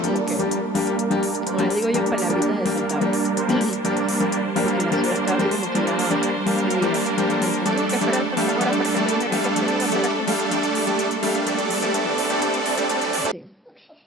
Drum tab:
HH |xxoxx-oxxxoxxxox|xxoxx-oxxxoxxxox|xxoxx-oxxxoxxxox|xxoxx-oxxxoxxxox|

HH |xxoxx-oxxxoxxxox|xxoxx-oxxxoxxxox|xxoxx-oxxxoxxxox|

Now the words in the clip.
como que, como les digo yo en palabritas de centavo. porque la señora estaba así como que ya medio iracunda, es que tuve que esperar tantas horas para que me dijeran que esto no iba a ser así. Mire, señora, así.